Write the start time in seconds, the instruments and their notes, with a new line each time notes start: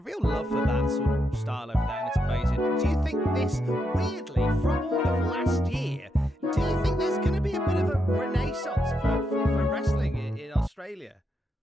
0.23 slap bass A1, analog polysynth A3 C#4 G#4 B4
0.50 analog polysynth A3 C#4 G#4 B4
0.65 slap bass C#2
1.06 slap bass C#2
1.33 slap bass A2
1.74 slap bass A1, analog polysynth F#5 B5
1.88 analog polysynth E5 A5
2.02 analog polysynth C#5 G#5
2.15 slap bass F#1, analog polysynth C#5 F#5
2.30 analog polysynth B4 E5
2.43 slap bass B1
2.57 analog polysynth A3 D4 F#4 B4
2.84 slap bass D2
3.12 analog polysynth A3 D4 F#4 G#4
3.25 slap bass F#2
3.53 slap bass B2
3.67 analog polysynth A3 D4 F#4 B4
3.94 slap bass F#2
4.36 slap bass G#1, analog polysynth A3 D4 F#4 B4
4.63 slap bass C#2, analog polysynth B3 D#4 F4 C#5
4.91 analog polysynth B3 D#4 F4 A#4
5.05 slap bass F2
5.46 slap bass F2
5.73 slap bass C#3
6.15 slap bass C#2
6.42 analog polysynth B3 D#4 F4 C#5
6.56 slap bass F#1, analog polysynth G#3 E4 F#4 B4
6.84 slap bass F#1
6.97 analog polysynth G#3 E4 F#4 B4
7.25 slap bass C#2
7.52 analog polysynth G#3 E4 F#4 G#4
7.67 slap bass F#2
7.94 slap bass F#2
8.07 analog polysynth G#3 E4 F#4 B4
8.35 slap bass F#1
8.49 analog polysynth B4 E5
8.63 analog polysynth C#5 F#5
8.76 slap bass E1, analog polysynth C#5 G#5
8.90 analog polysynth B4 E5
9.03 slap bass A1, analog polysynth A3 C#4 G#4 B4
9.30 analog polysynth A3 C#4 G#4 C#5
9.45 slap bass C#2
9.87 slap bass C#2
10.14 slap bass A2
10.55 slap bass A1